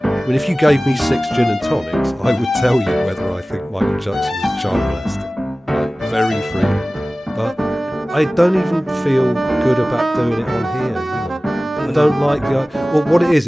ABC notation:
X:1
M:3/4
L:1/16
Q:1/4=189
K:Dmix
V:1 name="Violin section"
d6 f2 g4 | =f8 _e3 z | z4 e2 g2 f2 e2 | d6 z6 |
z4 f2 a2 g2 f2 | e6 z6 | z4 d2 f2 e4 | d8- d2 z2 |
[K:Gm] z12 | z12 | z12 | z12 |
z12 | z12 |]
V:2 name="Bandoneon"
z12 | z12 | z12 | z12 |
z12 | z12 | z12 | z8 z2 C2 |
[K:Gm] D6 ^F2 G2 E2 | D2 E2 D6 D2- | D6 E4 G2 | A2 ^F2 D2 F4 C2 |
D4 E2 ^F2 G2 E2 | ^C2 D2 C4 C2 =C2 |]
V:3 name="Grand piano" clef=bass
[G,,,G,,D,A,B,G]2 z2 [D,,D,]2 z2 [G,,,G,,]2 z2 | [_E,,_E,G,_B,G]2 z2 [_B,,,_B,,]2 z2 [E,,E,]2 z2 | [C,,C,E,G,CG]2 z2 [G,,,G,,]2 z2 [C,,C,]2 z2 | [D,,D,F,A,F]2 z2 [A,,,A,,]2 z2 [D,,D,]2 z2 |
[G,,,G,,D,G,B,G]2 z2 [D,,D,]2 z2 [G,,,G,,]2 z/2 A,,,/2 _B,,,/2 =B,,,/2 | [C,,C,E,G,CG]2 z2 [G,,,G,,]2 z2 [C,,C,]2 z2 | [D,,D,A,CF]2 z2 [A,,,A,,]2 z2 [D,,D,]2 z/2 E,,/2 =F,,/2 ^F,,/2 | [G,,,G,,D,G,B,G]2 z2 [D,,D,]2 z2 [G,,,G,,]2 z2 |
[K:Gm] [G,,,G,,D,A,B,G]2 z2 [D,,D,A,B,G]2 z2 [G,,,G,,D,A,B,G]2 z2 | [^F,,D,^F,A,^F]2 z2 [F,,D,F,A,F]2 z2 [F,,D,F,A,F]2 z/2 C,,/2 ^C,,/2 D,,/2 | [E,,E,G,B,F]2 z2 [B,,,B,,E,G,B,F]2 z2 [E,,E,G,B,F]2 z/2 =B,,,/2 C,,/2 ^C,,/2 | [D,,D,^F,A,^F]2 z2 [A,,,A,,D,F,A,F]2 z2 [D,,D,F,A,F]2 z2 |
[G,,,G,,D,A,B,G]2 z2 [D,,D,A,B,G]2 z2 [G,,,G,,D,A,B,G]2 z/2 ^F,,,/2 G,,,/2 _A,,,/2 | [A,,,A,,^C,G,A,=E]2 z2 [=E,,,=E,,C,G,A,E]2 z2 [A,,,A,,C,G,A,E]2 z/2 =B,,,/2 z |]
V:4 name="Upright bass" clef=bass
G,,,3/2 z2 z/2 D,,3/2 z2 z/2 G,,,3/2 z2 z/2 | _E,,3/2 z2 z/2 _B,,,3/2 z2 z/2 E,,3/2 z2 z/2 | C,,3/2 z2 z/2 G,,,3/2 z2 z/2 C,,3/2 z2 z/2 | D,,3/2 z2 z/2 A,,,3/2 z2 z/2 D,,3/2 z2 z/2 |
G,,,3/2 z2 z/2 D,,3/2 z2 z/2 G,,,3/2 z A,,,/2 _B,,,/2 =B,,,/2 | C,,3/2 z2 z/2 G,,,3/2 z2 z/2 C,,3/2 z2 z/2 | D,,3/2 z2 z/2 A,,,3/2 z2 z/2 D,,3/2 z E,,,/2 =F,,,/2 ^F,,,/2 | G,,,3/2 z2 z/2 D,,3/2 z2 z/2 G,,,3/2 z2 z/2 |
[K:Gm] G,,,3/2 z2 z/2 D,,3/2 z2 z/2 G,,,3/2 z2 z/2 | ^F,,,3/2 z2 z/2 F,,,3/2 z2 z/2 F,,,3/2 z C,,/2 ^C,,/2 D,,/2 | E,,3/2 z2 z/2 B,,,3/2 z2 z/2 E,,3/2 z =B,,,/2 C,,/2 ^C,,/2 | D,,3/2 z2 z/2 A,,,3/2 z2 z/2 D,,3/2 z2 z/2 |
G,,,3/2 z2 z/2 D,,3/2 z2 z/2 G,,,3/2 z ^F,,,/2 G,,,/2 _A,,,/2 | A,,,3/2 z2 z/2 =E,,,3/2 z2 z/2 A,,,3/2 z =B,,,/2 z |]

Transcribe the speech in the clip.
I mean, if you gave me six gin and tonics, I would tell you whether I think Michael Jackson was a child molester, right? Very freely. But I don't even feel good about doing it on here, you know. I mm. don't like the or what it is.